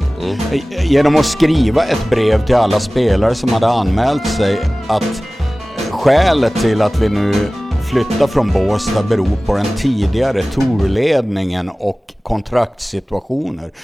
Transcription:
Already playing: D4
0.00 B1 G2 D3 E3 G3 B3 E4, kick, snare
0.19 E3 G3 B3 E4, muted upright bass stroke, snare
0.38 D2 E3 G3 B3 E4, snare, hi-hat pedal
0.57 E3 G3 B3 E4, muted upright bass stroke, snare
0.76 B1 G2 D3 E3 G3 B3 E4, kick, snare
0.96 E3 G3 B3 E4 G4, muted upright bass stroke, snare
1.15 C2 E3 G3 B3 E4, snare, hi-hat pedal
1.35 E3 G3 B3 E4, snare
1.54 D2 D3 F#3 A3 B3 F#4, kick, snare
1.73 A3 B3 E4 F#4, muted upright bass stroke, snare
1.84 snare
1.93 E2 F#3 A3 B3 E4 F#4, snare, hi-hat pedal
2.12 A3 B3 D4 F#4, muted upright bass stroke, snare
2.30 F#2 D3 F#3 A3 B3 F#4, kick, snare
2.49 A3 B3 F#4, muted upright bass stroke, snare
2.54 A3
2.69 G2 F#3 A3 B3 F#4, snare, hi-hat pedal
2.89 A3 B3 F#4, muted upright bass stroke, snare
3.08 A2 D3 F#3 A3 B3 F#4, kick, snare
3.27 A3 B3 F#4, muted upright bass stroke, snare
3.47 G2 F#3 A3 B3 F#4, snare, hi-hat pedal
3.65 A3 B3 F#4, muted upright bass stroke, snare
3.85 F#2 D3 F#3 A3 B3 F#4, kick, snare
4.04 A3 B3 F4 F#4, muted upright bass stroke, snare
4.24 D2 F#3 A3 B3 F#4, snare, hi-hat pedal
4.43 A3 B3 F#4, muted upright bass stroke, snare
4.62 A1 A2 F#3 A3 C#4 E4, kick, snare
4.81 A3 C#4 E4, muted upright bass stroke, snare
5.01 B1 A3 E4, snare, hi-hat pedal
5.20 A3 C4 C#4 E4, snare
5.30 snare
5.39 C#2 A2 F#3 A3 B3 C#4 E4, kick, snare
5.58 A3 C#4 E4, snare
5.78 F#1 F#3 A3 C#4 E4, snare, hi-hat pedal
5.97 A3 C#4 E4, snare
6.16 G1 G2 D3 E3 G3 B3 E4 D5, kick, snare
6.35 E3 G3 B3 E4 B4, muted upright bass stroke, snare
6.46 snare
6.54 A1 E3 G3 B3 E4 A4, snare, hi-hat pedal
6.73 E3 G3 B3 E4 B4, muted upright bass stroke, snare
6.84 snare
6.93 B1 G2 D3 E3 G3 B3 E4 A4, kick, snare
7.12 E3 G3 B3 E4 G4, muted upright bass stroke, snare
7.32 C2 E3 G3 B3 E4 A4, snare, hi-hat pedal
7.51 E3 G3 B3 E4 G4, muted upright bass stroke, snare
7.71 D2 D3 F#3 A3 B3 E4 F#4, kick, snare
7.90 A3 B3 F#4, muted upright bass stroke, snare
8.01 snare
8.09 E2 F#3 A3 E4, snare, hi-hat pedal
8.29 A3 B3 D4 F#4, muted upright bass stroke, snare
8.48 F#2 D3 F#3 A3 B3 E4 F#4, kick, snare
8.67 A3 B3 D4 F#4, muted upright bass stroke, snare
8.86 G#2 F#3 A3 B3 F#4, snare, hi-hat pedal
9.05 A3 B3 F#4, muted upright bass stroke, snare
9.25 A2 F#3 A3 C#4 E4, kick, snare
9.44 A3 C#4 E4, muted upright bass stroke, snare
9.54 snare
9.63 G2 F#3 A3 C#4 E4, snare, hi-hat pedal
9.82 A3 C#4 E4, muted upright bass stroke, snare
10.01 F#2 A2 F#3 A3 C#4 E4, kick, snare
10.20 A3 C#4 E4, muted upright bass stroke, snare
10.40 C#2 F#3 A3 C#4 E4, snare, hi-hat pedal
10.59 A3 C#4 E4, floor tom
10.78 D2 D3 F#3 A3 B3 F#4, kick, snare

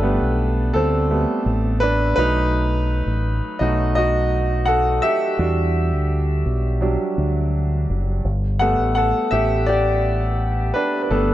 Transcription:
Already playing: G1 D4 G4 A4 B4 D5
0.02 G3 A3 B3
0.21 B1
0.73 D2 C4 A4
1.10 G3 A3 B3
1.46 A1
1.80 D4 B4
2.16 B1 F#3 A3 D#4 B4
3.06 A1
3.59 B1 F#3 A3 D#4 F#4 D#5
3.95 F#4 D#5
4.66 A4 F#5
5.02 G4 E5
5.38 E2 G3 D4 F#4
5.93 D2
6.46 B1
6.81 F#3 G3 D4
7.18 D2
7.89 F#1
8.25 G1
8.59 G3 A3 B3 A4 F#5
8.78 A1
8.95 A4 F#5
9.31 A1 G4 E5
9.66 G4 D5
10.74 D4 B4
11.02 B4
11.10 G1 G3 A3 B3 D4 A4

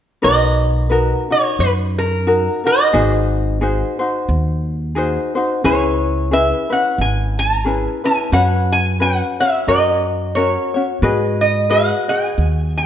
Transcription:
0.22 B1 D#4 F#4 A#4 B4 D#5
0.89 D#4 F#4 A#4 B4
1.30 D#4 F#4 C#5
1.59 F#2 B4
1.98 A#4
2.27 D#4 F#4 A#4
2.64 D#4 F#4 A#4 D#5
2.93 G#1 D#4 F#4 G#4 C5
3.61 D#4 F#4 G#4 C5
3.99 D#4 F#4 C5
4.29 D#2
4.95 D#4 F#4 G#4 C5
5.35 D#4 F#4 C5
5.64 C#2 C#4 E4 G#4 B4 C#5
6.31 C#4 E4 G#4 B4 E5
6.70 C#4 E4 B4 F#5
6.98 G#1 G#5
7.39 A#5
7.65 C#4 E4 G#4 B4
8.04 C#4 E4 B4 G#5
8.32 F#2 C#4 F#4 B4 C#5 F#5
8.72 G#5
9.00 C#4 F#4 B4 C#5 F#5
9.40 C#4 F#4 C#5 E5
9.68 F#2 C#4 F#4 A#4 C#5 D#5
10.35 C#4 F#4 A#4 C#5
10.74 C#4 F#4 C#5
11.02 G#2 F#4 G#4 B4 D#5
11.41 D#5
11.69 F#4 G#4 B4 D#5 F#5
12.08 F#4 G#4 D#5 G#5
12.38 D#2
12.78 F#5

